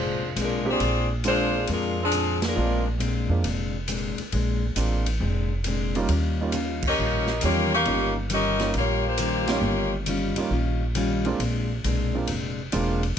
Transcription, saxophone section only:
0.00 0.33 G#3 medium
0.00 0.33 D4 medium
0.00 0.33 F4 medium
0.00 0.33 C5 medium
0.42 0.69 G#3 medium
0.42 0.69 D4 medium
0.42 0.69 F4 medium
0.42 0.69 A#4 medium
0.70 1.09 C4 medium
0.70 1.10 F4 medium
0.70 1.10 G#4 medium
0.70 1.09 D5 medium
1.26 1.67 G#3 medium
1.26 1.67 D4 medium
1.26 1.67 F4 medium
1.26 1.66 C5 loud
1.72 2.00 G#3 medium
1.72 2.00 D4 medium
1.72 2.00 F4 medium
1.72 2.00 A#4 medium
2.03 2.42 F3 medium
2.03 2.42 C4 medium
2.03 2.42 D4 medium
2.03 2.42 G#4 medium
2.48 2.89 G#3 medium
2.48 2.89 D4 medium
2.48 2.89 F4 medium
2.48 2.89 A#4 medium
6.88 7.40 C#4 medium
6.88 7.40 G4 medium
6.88 7.40 A#4 medium
6.88 7.40 D#5 medium
7.44 7.73 A#3 medium
7.44 7.73 F4 medium
7.44 7.73 G4 medium
7.44 7.73 C#5 medium
7.74 8.14 C#4 medium
7.74 8.15 G4 medium
7.74 8.14 A#4 medium
7.74 8.14 F5 medium
8.33 8.73 C#4 medium
8.33 8.73 G4 medium
8.33 8.73 A#4 medium
8.33 8.73 D#5 loud
8.78 9.06 A#3 medium
8.78 9.06 F4 medium
8.78 9.06 G4 medium
8.78 9.07 C#5 medium
9.07 9.50 A#3 medium
9.07 9.50 F4 medium
9.07 9.50 G4 medium
9.07 9.50 C5 medium
9.51 9.95 A#3 medium
9.51 9.94 F4 medium
9.51 9.95 G4 medium
9.51 9.94 C#5 medium

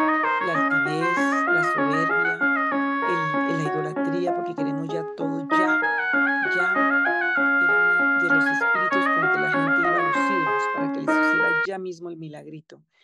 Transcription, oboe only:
0.00 0.10 C#5 medium
0.09 0.25 D#5 medium
0.24 0.39 C5 medium
0.40 0.56 C#5 medium
0.55 0.70 D#5 medium
0.70 0.85 F5 medium
1.02 1.19 C5 medium
1.17 1.34 C#5 medium
1.32 1.49 D#5 medium
1.47 1.65 F5 medium
1.63 1.80 D#5 medium
1.78 1.95 C#5 medium
1.94 2.12 D#5 medium
2.10 2.24 F5 medium
2.25 2.32 F#5 medium
2.40 2.57 F5 medium
2.56 2.73 D#5 medium
2.72 3.96 C#5 medium
5.51 5.65 D#5 medium
5.68 5.81 F5 medium
5.83 6.00 G#5 medium
5.99 6.15 F#5 medium
6.13 6.28 F5 medium
6.27 6.45 G#5 medium
6.43 6.61 F#5 medium
6.59 6.74 F5 medium
6.75 6.92 D#5 medium
6.90 7.07 F5 medium
7.05 7.23 G#5 medium
7.21 7.37 F#5 medium
7.36 8.28 F5 medium
8.29 8.44 F5 medium
8.46 8.60 G#5 medium
8.61 8.77 F5 medium
8.75 8.90 D#5 medium
8.91 9.07 C#5 medium
9.06 9.24 D#5 medium
9.22 9.36 F5 medium
9.37 9.54 F#5 medium
9.53 9.69 C#5 medium
9.68 9.85 F5 medium
9.83 10.00 D#5 medium
9.98 10.15 C#5 medium
10.14 10.84 C5 medium
11.08 11.65 A#4 medium

